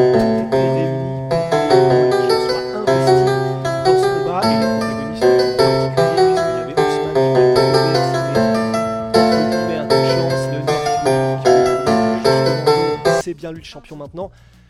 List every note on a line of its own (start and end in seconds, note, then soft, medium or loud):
0.00 0.14 B2 medium
0.14 0.38 A2 medium
0.52 1.29 C3 medium
1.31 1.50 E3 medium
1.52 1.71 D3 medium
1.52 1.71 E4 medium
1.70 1.90 C3 medium
1.70 1.95 F#4 medium
1.90 2.85 B2 medium
2.12 2.30 G4 medium
2.30 2.48 A4 medium
2.49 2.73 B4 medium
2.87 4.39 C3 medium
2.87 3.06 E4 medium
3.07 3.26 F#4 medium
3.27 3.51 G4 medium
3.65 3.84 E4 medium
3.85 4.04 F#4 medium
4.03 4.28 G4 medium
4.42 5.18 A2 medium
4.42 4.62 A4 medium
4.62 4.81 C5 medium
4.81 5.06 D5 medium
5.22 5.46 B2 medium
5.22 5.40 C5 medium
5.39 5.59 B4 medium
5.59 5.83 C3 medium
5.59 5.83 A4 medium
5.97 6.74 E3 medium
5.97 6.17 G4 medium
6.17 6.37 F#4 medium
6.37 6.62 E4 medium
6.77 7.02 D3 medium
6.77 7.54 G4 medium
7.16 7.35 C3 medium
7.35 7.55 B2 medium
7.56 8.32 C3 medium
7.56 7.73 A4 medium
7.74 7.94 G4 medium
7.74 7.94 A4 medium
7.94 8.14 F4 medium
7.94 8.19 B4 medium
8.14 9.09 E4 medium
8.35 9.11 A2 medium
8.35 8.54 C5 medium
8.55 8.73 D5 medium
8.74 8.98 E5 medium
9.14 9.90 A2 medium
9.14 10.67 F4 medium
9.14 9.32 A4 medium
9.32 9.51 B4 medium
9.52 9.76 C5 medium
9.90 10.67 C3 medium
9.90 10.10 A4 medium
10.09 10.29 B4 medium
10.30 10.54 C5 medium
10.68 10.93 D3 medium
10.68 11.45 D4 medium
10.68 10.88 D5 medium
10.86 11.06 F5 medium
11.06 11.31 C3 medium
11.06 11.32 G5 medium
11.45 11.71 B2 medium
11.45 11.71 E4 medium
11.45 11.66 F5 medium
11.66 11.86 E5 medium
11.87 12.12 A2 medium
11.87 12.12 F4 medium
11.87 12.12 D5 medium
12.25 12.50 C3 medium
12.25 12.66 A4 medium
12.25 12.46 C5 medium
12.46 12.66 B4 medium
12.67 12.91 D3 medium
12.67 12.92 A4 medium
13.05 13.21 E3 medium
13.05 13.21 G4 medium
13.05 13.21 C5 medium